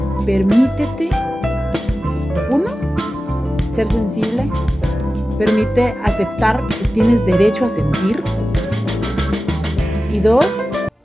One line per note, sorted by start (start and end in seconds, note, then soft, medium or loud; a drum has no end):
0.00 0.41 C2 medium
0.00 0.17 G3 medium
0.00 0.17 G3 loud
0.00 2.03 G3 medium
0.00 0.17 C4 medium
0.00 2.02 C4 medium
0.00 0.18 D4 loud
0.00 0.17 E4 medium
0.00 0.18 E4 medium
0.00 2.02 E4 medium
0.00 0.17 B4 medium
0.00 0.18 B4 loud
0.00 2.02 B4 medium
0.00 high conga medium
0.19 closed hi-hat medium
0.19 high conga medium
0.32 1.03 G3 medium
0.32 1.04 C4 medium
0.32 1.04 D4 soft
0.32 1.04 E4 medium
0.32 1.05 B4 medium
0.32 muted clean electric guitar stroke soft
0.32 closed hi-hat soft
0.48 0.71 G3 medium
0.48 0.64 C4 medium
0.48 0.64 E4 medium
0.48 0.63 B4 medium
0.48 1.09 E5 medium
0.48 muted fingered electric bass stroke soft
0.48 snare loud
0.48 closed hi-hat medium
0.48 muted conga soft
0.48 high conga medium
0.64 0.92 G1 medium
0.64 muted clean electric guitar stroke soft
0.64 muted conga soft
0.80 0.97 G3 medium
0.80 0.95 C4 medium
0.80 0.94 E4 medium
0.80 0.94 B4 medium
0.80 snare soft
0.80 closed hi-hat medium
0.95 muted clean electric guitar stroke soft
1.09 1.32 G3 medium
1.09 1.32 C4 medium
1.09 1.32 E4 medium
1.09 1.32 B4 medium
1.09 1.44 G5 loud
1.09 kick medium
1.09 closed hi-hat medium
1.09 muted conga soft
1.09 low conga medium
1.27 muted fingered electric bass stroke soft
1.41 1.70 B1 medium
1.41 2.02 G3 medium
1.41 2.02 C4 medium
1.41 2.03 D4 medium
1.41 2.03 E4 medium
1.41 1.50 A4 medium
1.41 2.32 E5 medium
1.41 muted clean electric guitar stroke soft
1.41 closed hi-hat medium
1.41 high conga soft
1.50 2.07 B4 medium
1.56 1.71 G3 soft
1.56 1.71 C4 soft
1.56 1.71 E4 soft
1.56 1.72 C5 medium
1.73 snare medium
1.73 closed hi-hat medium
1.73 high conga medium
1.87 muted clean electric guitar stroke soft
1.87 kick medium
1.87 muted conga soft
1.87 high conga medium
2.02 2.44 D2 medium
2.02 2.66 F3 medium
2.02 4.81 F3 medium
2.02 4.80 A3 medium
2.02 2.25 C4 medium
2.02 2.66 C4 medium
2.02 6.96 C4 medium
2.02 2.67 D4 medium
2.02 4.81 D4 medium
2.02 2.67 E4 medium
2.02 2.18 F4 medium
2.02 2.18 A4 medium
2.02 2.67 A4 medium
2.02 2.17 C5 medium
2.02 open hi-hat medium
2.19 muted clean electric guitar stroke soft
2.19 closed hi-hat soft
2.30 2.36 C#5 medium
2.34 2.64 C4 medium
2.34 2.64 F4 medium
2.34 2.64 A4 medium
2.34 2.64 C5 medium
2.34 3.56 D5 medium
2.34 closed hi-hat medium
2.34 low conga medium
2.51 muted conga soft
2.51 high conga medium
2.67 muted fingered electric bass stroke soft
2.67 closed hi-hat medium
2.67 high conga medium
2.80 2.95 D2 medium
2.80 3.21 F3 medium
2.80 3.22 C4 medium
2.80 3.22 D4 medium
2.80 3.22 E4 medium
2.80 3.23 A4 medium
2.80 muted clean electric guitar stroke soft
2.96 3.18 C4 medium
2.96 3.11 F4 medium
2.96 3.11 A4 medium
2.96 3.10 C5 medium
2.96 snare loud
2.96 closed hi-hat medium
2.96 high conga medium
3.12 muted clean electric guitar stroke soft
3.12 muted fingered electric bass stroke soft
3.12 muted conga soft
3.27 4.02 C2 medium
3.27 3.44 C4 medium
3.27 3.42 F4 medium
3.27 3.42 A4 medium
3.27 3.42 C5 medium
3.27 closed hi-hat medium
3.42 3.73 F3 medium
3.42 3.74 C4 medium
3.42 3.74 D4 medium
3.42 3.74 E4 medium
3.42 3.75 A4 medium
3.42 muted clean electric guitar stroke soft
3.58 muted clean electric guitar stroke soft
3.58 kick loud
3.58 closed hi-hat medium
3.58 muted conga soft
3.58 low conga medium
3.73 3.88 C4 medium
3.73 3.88 F4 medium
3.73 3.88 A4 medium
3.73 3.88 C5 medium
3.89 4.50 F3 medium
3.89 4.50 C4 medium
3.89 4.50 D4 medium
3.89 4.51 E4 medium
3.89 4.51 A4 medium
3.89 muted clean electric guitar stroke soft
3.89 kick medium
3.89 closed hi-hat medium
3.89 high conga soft
4.04 muted clean electric guitar stroke soft
4.20 muted clean electric guitar stroke soft
4.20 snare medium
4.20 closed hi-hat medium
4.20 muted conga soft
4.20 high conga medium
4.35 4.50 A1 medium
4.35 muted clean electric guitar stroke soft
4.35 muted conga soft
4.35 high conga medium
4.50 4.79 C#2 medium
4.50 4.73 C4 medium
4.50 4.65 F4 medium
4.50 4.65 A4 medium
4.50 4.65 C5 medium
4.50 snare soft
4.50 open hi-hat medium
4.66 muted clean electric guitar stroke soft
4.66 kick medium
4.81 5.36 C2 medium
4.81 5.11 G3 medium
4.81 5.12 G3 loud
4.81 9.62 G3 medium
4.81 5.11 C4 medium
4.81 5.13 C4 medium
4.81 5.13 D4 medium
4.81 5.11 E4 medium
4.81 9.62 E4 medium
4.81 5.13 E4 medium
4.81 5.11 B4 medium
4.81 5.14 B4 loud
4.81 kick loud
4.81 closed hi-hat medium
4.81 muted conga soft
4.81 low conga medium
5.00 muted conga soft
5.00 high conga medium
5.15 closed hi-hat medium
5.15 high conga medium
5.28 5.99 G3 medium
5.28 5.99 C4 medium
5.28 6.00 D4 medium
5.28 6.00 E4 medium
5.28 6.00 C5 medium
5.28 muted clean electric guitar stroke soft
5.28 closed hi-hat soft
5.45 5.66 G3 medium
5.45 5.60 C4 medium
5.45 5.60 E4 medium
5.45 5.60 B4 medium
5.45 6.10 C5 medium
5.45 muted fingered electric bass stroke soft
5.45 snare loud
5.45 closed hi-hat medium
5.45 high conga medium
5.61 5.87 G1 medium
5.61 muted clean electric guitar stroke soft
5.61 muted conga soft
5.77 5.93 G3 medium
5.77 5.91 C4 medium
5.77 5.91 E4 medium
5.77 5.91 B4 medium
5.77 closed hi-hat medium
5.92 muted clean electric guitar stroke soft
6.06 6.29 G3 medium
6.06 6.29 C4 medium
6.06 6.29 E4 medium
6.06 6.29 B4 medium
6.06 6.65 E5 loud
6.06 kick medium
6.06 closed hi-hat medium
6.06 muted conga soft
6.06 low conga medium
6.23 muted fingered electric bass stroke soft
6.37 6.65 B1 medium
6.37 6.97 G3 medium
6.37 6.98 C4 medium
6.37 6.98 D4 medium
6.37 6.98 E4 medium
6.37 6.45 A#4 medium
6.37 muted clean electric guitar stroke soft
6.37 closed hi-hat medium
6.37 high conga medium
6.46 7.02 B4 medium
6.53 6.67 G3 soft
6.53 6.67 C4 soft
6.53 6.68 E4 soft
6.53 6.68 C5 medium
6.68 muted clean electric guitar stroke soft
6.68 snare medium
6.68 closed hi-hat medium
6.68 muted conga soft
6.68 high conga medium
6.84 muted clean electric guitar stroke soft
6.84 kick medium
6.84 muted conga soft
6.84 high conga medium
6.98 7.40 A1 medium
6.98 9.62 C#3 medium
6.98 7.61 G3 medium
6.98 7.21 A3 medium
6.98 9.62 A3 medium
6.98 7.62 B3 medium
6.98 7.62 C#4 medium
6.98 7.13 E4 medium
6.98 7.62 E4 medium
6.98 7.13 G4 medium
6.98 7.63 A4 medium
6.98 7.29 B4 medium
6.98 7.13 C#5 medium
6.98 open hi-hat medium
7.02 snare soft
7.14 muted clean electric guitar stroke soft
7.14 closed hi-hat soft
7.29 7.59 A3 medium
7.29 7.59 E4 medium
7.29 7.59 G4 medium
7.29 7.59 C#5 medium
7.29 9.13 C#5 medium
7.29 closed hi-hat medium
7.29 muted conga soft
7.29 low conga medium
7.47 high conga medium
7.62 muted fingered electric bass stroke soft
7.62 closed hi-hat medium
7.62 high conga medium
7.76 7.91 A1 medium
7.76 8.16 G3 medium
7.76 8.17 B3 medium
7.76 8.17 C#4 medium
7.76 8.18 E4 medium
7.76 8.18 B4 medium
7.76 muted clean electric guitar stroke soft
7.76 closed hi-hat medium
7.92 8.14 A3 medium
7.92 8.08 E4 medium
7.92 8.07 G4 medium
7.92 8.07 C#5 medium
7.92 snare loud
7.92 closed hi-hat medium
7.92 muted conga soft
7.92 high conga medium
8.08 muted clean electric guitar stroke soft
8.08 muted fingered electric bass stroke soft
8.08 muted conga soft
8.23 8.51 A1 medium
8.23 8.40 A3 medium
8.23 8.39 E4 medium
8.23 8.38 G4 medium
8.23 8.38 C#5 medium
8.23 snare soft
8.23 closed hi-hat medium
8.37 8.68 G3 medium
8.37 8.69 B3 medium
8.37 8.69 C#4 medium
8.37 8.69 E4 medium
8.37 8.70 A4 medium
8.37 muted clean electric guitar stroke soft
8.54 8.76 A3 medium
8.54 8.76 E4 medium
8.54 8.76 G4 medium
8.54 8.76 C#5 medium
8.54 kick loud
8.54 snare medium
8.54 muted conga soft
8.54 low conga medium
8.71 8.84 A2 loud
8.71 snare soft
8.71 muted conga soft
8.85 9.03 A1 medium
8.85 9.45 G3 medium
8.85 9.46 B3 medium
8.85 9.46 C#4 medium
8.85 9.46 E4 medium
8.85 8.93 G4 medium
8.85 muted clean electric guitar stroke soft
8.85 snare medium
8.85 high conga soft
8.94 9.50 A4 loud
9.01 9.15 B1 medium
9.01 9.15 A3 soft
9.01 9.15 E4 medium
9.01 9.15 G4 medium
9.01 9.17 E5 medium
9.01 snare medium
9.16 9.31 C#2 medium
9.16 9.38 A3 medium
9.16 9.31 E4 medium
9.16 9.30 G4 medium
9.16 9.30 C#5 medium
9.16 snare medium
9.16 high conga medium
9.31 muted clean electric guitar stroke medium
9.31 snare medium
9.31 muted conga soft
9.31 high conga medium
9.47 9.75 D#2 medium
9.47 9.64 A3 medium
9.47 9.62 E4 soft
9.47 9.62 G4 medium
9.47 9.61 C#5 medium
9.47 snare medium
9.47 low conga medium
9.63 muted clean electric guitar stroke soft
9.63 snare medium
9.76 10.32 D2 medium
9.76 10.89 F3 medium
9.76 10.38 G3 loud
9.76 10.89 G3 medium
9.76 10.38 C4 medium
9.76 10.89 C4 medium
9.76 10.38 E4 medium
9.76 10.07 F4 medium
9.76 10.39 F4 medium
9.76 10.07 G4 medium
9.76 10.39 A4 loud
9.76 10.07 C5 medium
9.76 10.08 E5 medium
9.76 10.89 E5 medium
9.76 kick loud
9.76 crash medium
9.76 muted conga soft
9.76 low conga medium
9.94 closed hi-hat soft
9.94 muted conga soft
9.94 high conga medium
10.10 closed hi-hat medium
10.10 high conga medium
10.24 muted clean electric guitar stroke soft
10.24 closed hi-hat soft
10.40 10.62 F4 medium
10.40 10.54 G4 medium
10.40 10.58 B4 medium
10.40 10.54 C5 medium
10.40 10.53 E5 medium
10.40 snare loud
10.40 high conga medium
10.55 muted clean electric guitar stroke soft
10.55 closed hi-hat medium
10.55 muted conga soft
10.59 10.64 C5 medium
10.69 10.89 G3 medium
10.69 10.89 C4 medium
10.69 10.89 E4 medium
10.69 10.88 F4 soft
10.69 10.89 F4 medium
10.69 10.85 G4 medium
10.69 10.89 A4 medium
10.69 10.85 C5 medium
10.69 10.84 E5 medium
10.69 muted fingered electric bass stroke soft
10.69 snare soft
10.69 closed hi-hat medium
10.74 10.89 D5 medium
10.85 muted clean electric guitar stroke soft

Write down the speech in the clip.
permítete, uno, ser sensible, permite aceptar que tienes derecho a sentir, y dos,